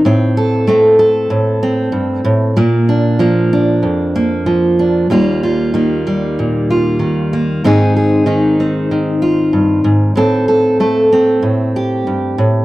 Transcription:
\new Staff \with { instrumentName = "Steel-string acoustic guitar" } { \time 4/4 \key ees \major \tempo 4 = 95 << { c'8 a'8 c'8 a'4 c'4. | bes8 d'8 bes8 d'4 bes4 d'8 | <g bes f'>8 f'8 bes8 g4 f'4 bes8 | <c' ees' aes'>8 aes'8 ees'8 c'4 f'4. |
<c' a'>8 a'8 a'8 c'4 g'4. | } \\ { a,4 a4 a,4 g,8 a,8 | bes,4 f4 f,4 f4 | ees,4 ees4 bes,4 ees4 | aes,4 ees4 ees4 g,8 aes,8 |
a,4 a4 a,4 g,8 a,8 | } >> }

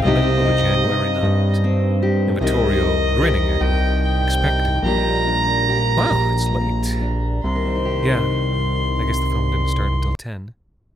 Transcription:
<<
  \new Staff \with { instrumentName = "Fiddle" } { \time 6/8 \key c \minor \tempo 4. = 48 ees''2 r4 | ees''4. g''8 g''4 | bes''2~ bes''8 r8 | c'''2. | }
  \new Staff \with { instrumentName = "Steel-string acoustic guitar" } { \time 6/8 \key c \minor << { <c' ees' g'>8 ees'4. c'8 g'8 | <ees c' ees' g'>8 ees'8 g'4. ees'8 | <g bes d' g'>8 d'8 g'4. d'8 | <ees c' ees' g'>2. | } \\ { c4. r4. | c4. r4. | bes,4. r4. | c2. | } >> }
  \new Staff \with { instrumentName = "Analog synth bass" } { \clef bass \time 6/8 \key c \minor c,4 c16 r16 g,4. | c,4. c,4. | bes,,4. bes,,4. | c,2. | }
>>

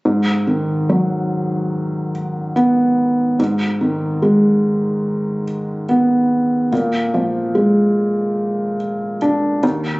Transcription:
\new Staff \with { instrumentName = "Felt piano" } { \clef bass \time 4/4 \key gis \minor \tempo 4 = 72 gis,8 dis8 fis2 b4 | gis,8 dis8 gis2 b4 | ais,8 eis8 gis2 d'8 dis,8 | }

